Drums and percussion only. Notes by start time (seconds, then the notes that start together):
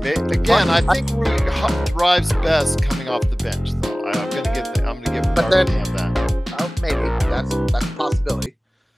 0.03 snare
0.16 closed hi-hat
0.34 kick, closed hi-hat
0.47 snare, closed hi-hat
0.51 snare
0.56 snare
0.60 snare
0.64 snare
0.68 snare
0.71 snare
0.74 kick, snare
0.78 snare
0.95 closed hi-hat
1.08 closed hi-hat
1.25 snare
1.38 kick, closed hi-hat
1.56 snare
1.69 snare, closed hi-hat
1.86 kick, closed hi-hat
1.99 closed hi-hat
2.30 kick, closed hi-hat
2.60 closed hi-hat
2.78 kick, closed hi-hat
2.91 snare, closed hi-hat
3.22 kick
3.39 closed hi-hat
3.52 closed hi-hat
3.83 snare, closed hi-hat
4.14 snare, closed hi-hat
4.31 snare, closed hi-hat
4.45 kick, closed hi-hat
4.55 closed hi-hat
4.65 closed hi-hat
4.75 kick, closed hi-hat
5.06 closed hi-hat
5.24 kick, closed hi-hat
5.37 snare, closed hi-hat
5.67 kick, snare
5.85 closed hi-hat
5.98 closed hi-hat
6.16 snare
6.29 kick, closed hi-hat
6.46 snare
6.59 snare, closed hi-hat
6.77 kick, closed hi-hat
6.90 closed hi-hat
7.20 kick, closed hi-hat
7.51 closed hi-hat
7.68 kick, closed hi-hat
7.81 snare, closed hi-hat
8.12 kick
8.29 closed hi-hat
8.42 closed hi-hat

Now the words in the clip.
May, again, I I- think Rui hu- thrives best coming off the bench, though. I, I'm going to give the, I'm going to give But then- Darvin Ham that. Oh, maybe that's a, that's a possibility.